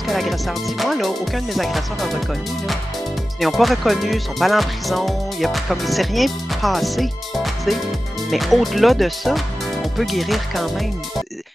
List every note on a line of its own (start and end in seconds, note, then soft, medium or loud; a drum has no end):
0.00 0.14 E2 medium
0.00 1.25 A4 medium
0.00 5.04 E5 medium
0.00 1.25 C6 medium
0.08 0.41 G3 medium
0.08 0.41 A3 medium
0.08 0.41 C4 medium
0.08 0.41 E4 medium
0.08 open hi-hat medium
0.08 tambourine medium
0.20 0.29 G2 medium
0.20 closed hi-hat medium
0.20 tambourine soft
0.32 kick loud
0.32 closed hi-hat medium
0.32 tambourine soft
0.32 tambourine medium
0.44 0.50 G3 medium
0.44 0.50 A3 medium
0.44 0.50 C4 medium
0.44 0.50 G4 medium
0.44 closed hi-hat soft
0.44 tambourine soft
0.56 0.80 A2 medium
0.56 open hi-hat loud
0.56 tambourine medium
0.68 closed hi-hat medium
0.68 tambourine soft
0.79 0.86 G3 medium
0.79 0.86 A3 medium
0.79 0.86 C4 medium
0.79 0.86 E4 loud
0.79 clap loud
0.79 closed hi-hat medium
0.79 tambourine soft
0.79 tambourine medium
0.92 closed hi-hat soft
0.92 tambourine soft
1.03 1.24 G3 medium
1.03 1.24 A3 medium
1.03 1.25 C4 medium
1.03 1.25 E4 medium
1.03 open hi-hat medium
1.03 tambourine medium
1.16 closed hi-hat medium
1.16 tambourine soft
1.27 1.36 G1 loud
1.27 1.34 G3 medium
1.27 1.34 B3 medium
1.27 1.34 D4 medium
1.27 1.34 E4 medium
1.27 3.16 G4 medium
1.27 3.16 B5 loud
1.27 kick loud
1.27 closed hi-hat medium
1.27 crash medium
1.27 tambourine soft
1.40 closed hi-hat soft
1.40 tambourine soft
1.51 open hi-hat loud
1.51 tambourine medium
1.63 1.72 G1 loud
1.63 1.96 G3 medium
1.63 1.96 B3 medium
1.63 1.96 D4 medium
1.63 1.96 E4 loud
1.63 closed hi-hat medium
1.63 tambourine soft
1.75 kick loud
1.75 clap loud
1.75 closed hi-hat medium
1.75 tambourine medium
1.75 tambourine soft
1.87 2.05 B1 medium
1.87 tambourine soft
1.98 2.31 G3 medium
1.98 2.32 B3 medium
1.98 2.32 D4 medium
1.98 2.32 E4 medium
1.98 open hi-hat medium
1.98 tambourine medium
2.11 2.20 D2 medium
2.11 closed hi-hat medium
2.11 tambourine soft
2.22 kick loud
2.22 closed hi-hat medium
2.22 tambourine soft
2.34 2.43 D2 medium
2.34 2.40 G3 medium
2.34 2.41 B3 medium
2.34 2.41 D4 medium
2.34 2.41 G4 medium
2.34 closed hi-hat soft
2.34 tambourine soft
2.46 2.77 E2 loud
2.46 open hi-hat loud
2.46 tambourine medium
2.58 closed hi-hat medium
2.58 tambourine soft
2.69 2.76 G3 medium
2.69 2.76 B3 medium
2.69 2.76 D4 medium
2.69 2.76 E4 loud
2.69 kick loud
2.69 clap loud
2.69 closed hi-hat medium
2.69 tambourine medium
2.69 tambourine soft
2.82 2.91 G1 medium
2.82 closed hi-hat soft
2.82 tambourine soft
2.93 3.15 G3 medium
2.93 3.15 B3 medium
2.93 3.15 D4 medium
2.93 3.15 E4 medium
2.93 open hi-hat medium
2.93 tambourine medium
3.06 3.15 G1 medium
3.06 closed hi-hat medium
3.06 tambourine soft
3.17 3.24 G3 medium
3.17 3.24 A3 medium
3.17 3.24 C4 medium
3.17 3.24 E4 loud
3.17 5.06 A4 medium
3.17 5.06 C6 loud
3.17 kick loud
3.17 closed hi-hat medium
3.17 tambourine medium
3.17 tambourine soft
3.30 closed hi-hat soft
3.30 tambourine soft
3.41 open hi-hat loud
3.41 tambourine medium
3.53 3.62 C2 loud
3.53 3.86 G3 medium
3.53 3.86 A3 medium
3.53 3.86 C4 medium
3.53 3.86 E4 loud
3.53 closed hi-hat medium
3.53 tambourine soft
3.65 kick loud
3.65 clap loud
3.65 closed hi-hat medium
3.65 tambourine medium
3.65 tambourine soft
3.77 3.95 E2 medium
3.77 tambourine soft
3.89 4.22 G3 medium
3.89 4.22 A3 medium
3.89 4.22 C4 medium
3.89 4.22 E4 medium
3.89 open hi-hat medium
3.89 tambourine medium
4.01 4.10 G2 medium
4.01 closed hi-hat medium
4.01 tambourine soft
4.13 kick loud
4.13 closed hi-hat medium
4.13 tambourine soft
4.13 tambourine medium
4.25 4.31 G3 medium
4.25 4.31 A3 medium
4.25 4.31 C4 medium
4.25 4.31 G4 medium
4.25 closed hi-hat soft
4.25 tambourine soft
4.37 4.46 C3 loud
4.37 open hi-hat loud
4.37 tambourine medium
4.49 muted fingered electric bass stroke soft
4.49 closed hi-hat medium
4.49 tambourine soft
4.60 4.79 A2 medium
4.60 4.67 G3 medium
4.60 4.67 A3 medium
4.60 4.67 C4 medium
4.60 4.67 E4 loud
4.60 kick loud
4.60 clap loud
4.60 closed hi-hat medium
4.60 tambourine soft
4.72 closed hi-hat soft
4.72 tambourine soft
4.84 4.94 C2 loud
4.84 5.05 G3 medium
4.84 5.05 A3 medium
4.84 5.05 C4 medium
4.84 5.06 E4 medium
4.84 open hi-hat loud
4.84 tambourine loud
4.84 tambourine medium
4.96 closed hi-hat medium
4.96 tambourine soft
5.08 5.17 G1 loud
5.08 5.14 G3 medium
5.08 5.14 B3 medium
5.08 5.14 D4 medium
5.08 5.15 E4 loud
5.08 6.97 G4 medium
5.08 11.22 E5 medium
5.08 6.97 B5 medium
5.08 kick loud
5.08 closed hi-hat medium
5.08 tambourine soft
5.08 tambourine medium
5.20 closed hi-hat soft
5.20 tambourine soft
5.32 open hi-hat loud
5.32 tambourine loud
5.32 tambourine medium
5.43 5.53 G1 loud
5.43 5.76 G3 medium
5.43 5.77 B3 medium
5.43 5.77 D4 medium
5.43 5.77 E4 loud
5.43 closed hi-hat medium
5.43 tambourine soft
5.55 kick loud
5.55 clap loud
5.55 closed hi-hat medium
5.55 tambourine soft
5.55 tambourine medium
5.68 5.86 B1 loud
5.68 tambourine soft
5.79 6.12 G3 medium
5.79 6.12 B3 medium
5.79 6.13 D4 medium
5.79 6.13 E4 medium
5.79 open hi-hat medium
5.79 tambourine medium
5.79 tambourine loud
5.91 6.00 D2 medium
5.91 closed hi-hat medium
5.91 tambourine soft
6.02 kick loud
6.02 closed hi-hat medium
6.02 tambourine soft
6.15 6.24 D2 medium
6.15 6.21 G3 medium
6.15 6.21 B3 medium
6.15 6.22 D4 medium
6.15 6.22 G4 medium
6.15 closed hi-hat soft
6.15 tambourine soft
6.27 6.58 E2 loud
6.27 open hi-hat loud
6.27 tambourine loud
6.27 tambourine medium
6.39 closed hi-hat medium
6.39 tambourine soft
6.50 6.57 G3 medium
6.50 6.57 B3 medium
6.50 6.57 D4 medium
6.50 6.57 E4 loud
6.50 kick loud
6.50 clap loud
6.50 closed hi-hat medium
6.50 tambourine medium
6.50 tambourine soft
6.63 6.72 G1 medium
6.63 closed hi-hat soft
6.63 tambourine soft
6.74 6.96 G3 medium
6.74 6.96 B3 medium
6.74 6.96 D4 medium
6.74 6.96 E4 medium
6.74 open hi-hat loud
6.74 tambourine medium
6.87 6.96 G1 medium
6.87 closed hi-hat medium
6.87 tambourine soft
6.98 7.05 G3 medium
6.98 7.05 A3 medium
6.98 7.05 C4 medium
6.98 7.05 E4 medium
6.98 8.87 A4 medium
6.98 8.87 C6 loud
6.98 kick loud
6.98 closed hi-hat medium
6.98 tambourine medium
6.98 tambourine soft
7.11 closed hi-hat soft
7.11 tambourine soft
7.22 open hi-hat loud
7.22 tambourine loud
7.22 tambourine medium
7.34 7.43 C2 loud
7.34 7.67 G3 medium
7.34 7.67 A3 medium
7.34 7.67 C4 medium
7.34 7.67 E4 loud
7.34 closed hi-hat medium
7.34 tambourine soft
7.46 kick loud
7.46 clap loud
7.46 closed hi-hat medium
7.46 tambourine medium
7.46 tambourine soft
7.58 7.76 E2 loud
7.58 tambourine soft
7.70 8.03 G3 medium
7.70 8.03 A3 medium
7.70 8.03 C4 medium
7.70 8.03 E4 medium
7.70 open hi-hat loud
7.70 tambourine medium
7.70 tambourine loud
7.82 7.91 G2 medium
7.82 closed hi-hat medium
7.82 tambourine soft
7.94 kick loud
7.94 closed hi-hat medium
7.94 tambourine medium
7.94 tambourine soft
8.05 8.12 G3 medium
8.05 8.12 A3 medium
8.05 8.12 C4 medium
8.05 8.12 G4 medium
8.05 closed hi-hat soft
8.05 tambourine soft
8.17 8.49 A2 medium
8.17 open hi-hat loud
8.17 tambourine loud
8.17 tambourine medium
8.30 closed hi-hat soft
8.30 tambourine soft
8.41 8.48 G3 medium
8.41 8.48 A3 medium
8.41 8.48 C4 medium
8.41 8.48 E4 loud
8.41 kick loud
8.41 clap loud
8.41 closed hi-hat medium
8.41 tambourine medium
8.41 tambourine soft
8.54 8.84 C2 medium
8.54 closed hi-hat soft
8.54 tambourine soft
8.65 8.86 G3 medium
8.65 8.86 A3 medium
8.65 8.86 C4 medium
8.65 8.86 E4 medium
8.65 open hi-hat loud
8.65 tambourine medium
8.78 closed hi-hat medium
8.78 tambourine soft
8.89 8.98 G1 loud
8.89 8.95 G3 medium
8.89 8.95 B3 medium
8.89 8.95 D4 medium
8.89 8.96 E4 medium
8.89 10.78 G4 medium
8.89 10.78 B5 medium
8.89 kick loud
8.89 closed hi-hat medium
8.89 tambourine soft
8.89 tambourine medium
9.02 closed hi-hat soft
9.02 tambourine soft
9.13 open hi-hat loud
9.13 ride medium
9.13 tambourine loud
9.13 tambourine medium
9.25 9.34 G1 loud
9.25 9.57 G3 loud
9.25 9.58 B3 medium
9.25 9.58 D4 medium
9.25 9.58 E4 loud
9.25 closed hi-hat soft
9.25 tambourine soft
9.37 kick loud
9.37 clap loud
9.37 closed hi-hat medium
9.37 tambourine soft
9.49 9.67 B1 medium
9.49 tambourine soft
9.60 9.93 G3 medium
9.60 9.94 B3 medium
9.60 9.94 D4 medium
9.60 9.94 E4 medium
9.60 open hi-hat medium
9.60 ride medium
9.60 tambourine loud
9.60 tambourine medium
9.73 9.81 D2 medium
9.73 closed hi-hat medium
9.73 tambourine soft
9.84 kick loud
9.84 closed hi-hat medium
9.84 tambourine soft
9.96 10.05 D2 medium
9.96 10.02 G3 medium
9.96 10.02 B3 medium
9.96 10.03 D4 medium
9.96 10.03 G4 medium
9.96 closed hi-hat soft
9.96 tambourine soft
10.08 10.39 E2 medium
10.08 open hi-hat loud
10.08 ride medium
10.08 tambourine medium
10.20 closed hi-hat medium
10.20 tambourine soft
10.31 10.38 G3 loud
10.31 10.38 B3 medium
10.31 10.38 D4 medium
10.31 10.38 E4 loud
10.31 kick loud
10.31 clap loud
10.31 closed hi-hat medium
10.31 tambourine soft
10.44 10.53 G1 medium
10.44 closed hi-hat soft
10.44 tambourine soft
10.55 10.77 G3 medium
10.55 10.77 B3 medium
10.55 10.77 D4 medium
10.55 10.77 E4 medium
10.55 open hi-hat medium
10.55 ride medium
10.55 tambourine medium
10.68 10.77 G1 medium
10.68 closed hi-hat soft
10.68 tambourine soft
10.79 10.86 G3 medium
10.79 10.86 A3 medium
10.79 10.86 C4 medium
10.79 10.86 E4 medium
10.79 11.22 A4 medium
10.79 11.22 C6 medium
10.79 kick loud
10.79 closed hi-hat medium
10.79 tambourine soft
10.79 tambourine medium
10.92 closed hi-hat soft
10.92 tambourine soft
11.04 open hi-hat loud
11.04 ride medium
11.04 tambourine medium
11.15 11.22 C2 loud
11.15 11.22 G3 medium
11.15 11.22 A3 medium
11.15 11.22 C4 medium
11.15 11.22 E4 loud
11.15 closed hi-hat medium
11.15 tambourine soft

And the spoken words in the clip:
ce que l'agresseur dit. Moi, là, aucun de mes agresseurs a reconnu. Là. Ils n'ont pas reconnu, ils ne sont pas allés en prison, il y a, comme il ne s'est rien passé. Mais Mhm. au-delà de ça, on peut guérir quand même.